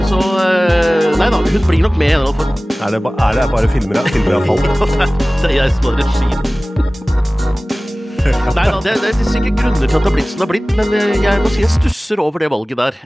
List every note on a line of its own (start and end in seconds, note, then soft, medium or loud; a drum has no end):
0.00 0.18 G#1 loud
0.00 2.03 G#3 medium
0.00 2.04 B3 medium
0.00 2.03 F#4 medium
0.00 7.04 G#4 medium
0.07 0.15 G#4 medium
0.07 closed hi-hat medium
0.20 snare loud
0.20 closed hi-hat medium
0.38 cross-stick soft
0.38 closed hi-hat medium
0.69 1.56 G#4 medium
0.69 kick loud
0.69 closed hi-hat medium
0.82 1.27 B3 medium
0.82 1.27 D#4 medium
0.82 1.27 F#4 medium
0.82 1.27 A#4 medium
0.82 closed hi-hat medium
1.01 closed hi-hat medium
1.13 1.60 G#1 medium
1.13 shaker medium
1.31 1.47 B3 medium
1.31 1.47 D#4 medium
1.31 1.47 F#4 medium
1.31 1.47 A#4 medium
1.31 closed hi-hat medium
1.45 snare loud
1.45 closed hi-hat loud
1.63 2.06 D#2 loud
1.63 closed hi-hat medium
1.76 kick loud
2.08 2.54 F#1 loud
2.08 7.04 F#3 medium
2.08 2.20 C#4 medium
2.08 2.20 D#4 medium
2.08 7.04 D#4 medium
2.08 2.20 G#4 medium
2.08 2.20 A#4 medium
2.08 11.94 A#4 medium
2.08 kick loud
2.08 closed hi-hat medium
2.26 closed hi-hat medium
2.39 2.51 C#4 medium
2.39 2.51 D#4 medium
2.39 2.51 G#4 medium
2.39 2.51 A#4 medium
2.39 shaker medium
2.56 closed hi-hat medium
2.70 snare loud
2.70 closed hi-hat medium
2.88 closed hi-hat medium
3.19 3.79 F#1 medium
3.19 3.31 C#5 medium
3.19 kick loud
3.19 closed hi-hat medium
3.32 3.52 C#4 loud
3.32 3.52 D#4 medium
3.32 3.52 G#4 medium
3.32 3.52 A#4 loud
3.32 closed hi-hat medium
3.42 closed hi-hat medium
3.57 shaker medium
3.64 3.76 C#4 medium
3.64 3.76 D#4 medium
3.64 3.76 G#4 medium
3.64 3.76 A#4 loud
3.64 kick loud
3.81 closed hi-hat medium
3.94 4.07 C#4 medium
3.94 4.07 D#4 medium
3.94 4.07 G#4 medium
3.94 4.07 A#4 medium
3.94 snare loud
3.94 closed hi-hat medium
4.12 4.24 F#1 loud
4.12 4.25 A#4 medium
4.12 closed hi-hat medium
4.26 4.56 F#2 loud
4.26 4.45 C#4 medium
4.26 4.45 D#4 medium
4.26 4.45 G#4 medium
4.26 4.45 A#4 loud
4.44 5.07 G#4 medium
4.57 5.18 F#1 loud
4.57 4.77 C#4 medium
4.57 4.77 D#4 medium
4.57 4.77 G#4 medium
4.57 4.77 A#4 loud
4.57 closed hi-hat medium
4.75 closed hi-hat medium
4.89 5.08 C#4 medium
4.89 5.08 D#4 medium
4.89 5.08 G#4 medium
4.89 5.08 A#4 medium
4.89 shaker medium
5.06 closed hi-hat medium
5.20 5.66 F#1 loud
5.20 5.69 C#5 medium
5.20 snare loud
5.20 closed hi-hat medium
5.38 closed hi-hat medium
5.51 cross-stick soft
5.69 6.29 A#1 loud
5.69 kick loud
5.69 closed hi-hat soft
5.82 6.11 C#4 medium
5.82 6.11 D#4 medium
5.82 6.11 G#4 medium
5.82 6.11 A#4 medium
5.82 closed hi-hat medium
6.01 closed hi-hat medium
6.14 6.27 C#4 medium
6.14 6.27 D#4 medium
6.14 6.27 G#4 medium
6.14 6.27 A#4 loud
6.14 shaker medium
6.31 6.60 D#1 medium
6.31 6.41 C#4 medium
6.31 6.41 D#4 medium
6.31 6.41 G#4 medium
6.31 6.41 A#4 medium
6.31 closed hi-hat medium
6.44 snare loud
6.44 closed hi-hat medium
6.62 closed hi-hat medium
6.76 6.89 C#4 medium
6.76 6.89 D#4 medium
6.76 6.89 G#4 medium
6.76 6.89 A#4 medium
6.76 kick loud
6.94 closed hi-hat medium
7.08 7.54 G#1 loud
7.08 11.94 G#3 medium
7.08 7.20 B3 medium
7.08 11.94 B3 medium
7.08 7.20 D#4 medium
7.08 7.20 F#4 medium
7.08 11.94 F#4 medium
7.08 7.20 A#4 medium
7.08 kick loud
7.08 closed hi-hat medium
7.25 closed hi-hat medium
7.39 7.51 B3 medium
7.39 7.51 D#4 medium
7.39 7.51 F#4 medium
7.39 7.51 A#4 medium
7.39 shaker medium
7.57 closed hi-hat medium
7.69 snare loud
7.69 closed hi-hat medium
7.88 closed hi-hat medium
8.19 8.79 G#1 medium
8.19 8.31 C#5 medium
8.19 kick loud
8.19 closed hi-hat soft
8.33 8.52 B3 loud
8.33 8.52 D#4 medium
8.33 8.52 F#4 medium
8.33 8.52 A#4 loud
8.33 closed hi-hat medium
8.50 closed hi-hat medium
8.64 8.76 B3 medium
8.64 8.76 D#4 medium
8.64 8.76 F#4 medium
8.64 8.76 A#4 loud
8.64 kick loud
8.64 shaker medium
8.81 closed hi-hat medium
8.95 9.07 B3 medium
8.95 9.07 D#4 medium
8.95 9.07 F#4 medium
8.95 9.07 A#4 medium
8.95 snare loud
8.95 closed hi-hat medium
9.12 9.24 G#1 loud
9.12 closed hi-hat medium
9.26 9.56 G#1 loud
9.26 9.45 B3 medium
9.26 9.46 D#4 medium
9.26 9.46 F#4 medium
9.26 9.46 A#4 loud
9.57 10.18 G#1 loud
9.57 9.77 B3 medium
9.57 9.77 D#4 medium
9.57 9.77 F#4 medium
9.57 9.77 A#4 loud
9.57 closed hi-hat medium
9.75 closed hi-hat medium
9.89 10.08 B3 medium
9.89 10.08 D#4 medium
9.89 10.08 F#4 medium
9.89 10.00 G#4 medium
9.89 10.08 A#4 medium
9.89 shaker medium
10.06 10.15 G#4 medium
10.06 closed hi-hat medium
10.20 snare loud
10.20 closed hi-hat medium
10.37 cross-stick soft
10.37 closed hi-hat medium
10.69 11.56 G#4 loud
10.69 kick loud
10.69 closed hi-hat soft
10.82 11.27 B3 medium
10.82 11.27 D#4 medium
10.82 11.27 F#4 medium
10.82 11.27 A#4 medium
10.82 closed hi-hat medium
11.00 closed hi-hat medium
11.14 11.60 G#1 loud
11.14 shaker medium
11.31 11.47 B3 medium
11.31 11.47 D#4 medium
11.31 11.47 F#4 medium
11.31 11.47 A#4 medium
11.31 closed hi-hat soft
11.45 snare loud
11.45 closed hi-hat medium
11.63 11.94 D#2 loud
11.63 closed hi-hat medium
11.76 kick loud